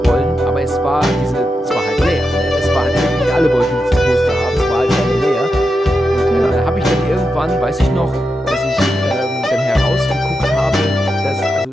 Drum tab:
HH |xxxxxxxxxxxx|xxxxxxxxxxxx|xxxxxxxxxxxx|
SD |---o-----o-o|---o-----o--|---o-----o--|
BD |o-----o-----|o-o--oo-----|o-----o-----|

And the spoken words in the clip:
wollen, aber es war diese, es war halt leer. Ne? Es war halt wirklich, alle wollten dieses Poster haben, es war halt leider leer. Und äh, ja. dann habe ich dann irgendwann, weiß ich noch, dass ich ähm, dann herausgeguckt habe, dass, also